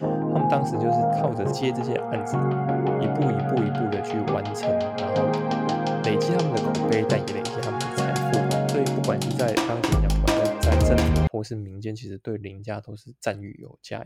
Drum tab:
HH |x-x-x-x-x-x-x-x-|x-x-x-x-x-x-x-x-|x-x-x-x-xxx-x-x-|x-x-x-x-x-x-x-x-|
SD |----------------|----------------|----------------|----------------|
BD |----------------|----------------|----------------|----------------|

HH |x-x-x-x-x-x-x-x-|x-x-x-x-x-x-x-x-|x-x-x-x-xxxx----|x-x-x-x-x-x-x-x-|
SD |----------------|----------------|------------o--o|----oo---o--o---|
BD |----------------|----------------|----------------|o---------o--o--|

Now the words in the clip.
他们当时就是靠着接这些案子，一步一步一步的去完成，然后。累积他们的口碑，但也累积他们的财富。所以，不管是在刚刚前面讲，不管是在在政府或是民间，其实对林家都是赞誉有加。